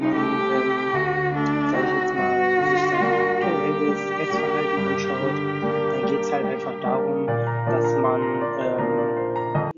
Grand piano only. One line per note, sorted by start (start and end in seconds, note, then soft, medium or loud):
0.00 0.90 C2 soft
0.15 0.77 A3 soft
0.54 0.89 C4 soft
0.93 2.13 D2 soft
1.35 2.00 A3 soft
1.76 2.13 C4 soft
1.76 2.13 D#4 soft
2.17 4.73 G2 soft
2.58 3.26 D3 soft
3.00 3.39 G3 soft
3.00 3.40 A#3 soft
3.00 3.40 D4 soft
3.43 3.84 G3 soft
3.43 3.84 A#3 soft
3.43 3.84 D4 soft
3.87 4.30 G3 soft
4.31 4.72 G3 soft
4.31 4.72 A#3 soft
4.31 4.73 D4 soft
4.77 7.24 G2 soft
5.20 5.86 D3 soft
5.62 5.99 G3 soft
5.62 5.99 A#3 soft
5.62 5.99 D4 soft
6.02 6.39 G3 soft
6.02 6.40 A#3 soft
6.02 6.40 D4 soft
6.43 6.84 G3 soft
6.85 7.23 G3 soft
6.85 7.24 A#3 soft
6.85 7.24 D4 soft
7.28 7.66 A#2 soft
7.28 7.59 D5 soft
7.47 7.78 A#5 soft
7.66 8.76 F3 soft
7.66 8.76 A#3 soft
7.66 8.76 D4 soft
7.66 7.97 D5 soft
7.84 8.15 A#5 soft
8.04 8.23 C6 soft
8.22 8.53 A#5 soft
8.41 8.72 D5 soft
8.61 8.80 C5 soft
8.78 9.50 F3 soft
8.78 9.50 A#3 soft
8.78 9.50 D4 soft
8.78 9.09 A#5 soft
8.97 9.28 D5 soft
9.16 9.36 C5 soft
9.36 9.55 A#5 soft
9.55 9.71 F2 soft
9.55 9.71 D#5 soft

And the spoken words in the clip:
man, ähm, sage ich jetzt mal, sich sein aktuelles Essverhalten anschaut, dann geht es halt einfach darum, dass man ähm,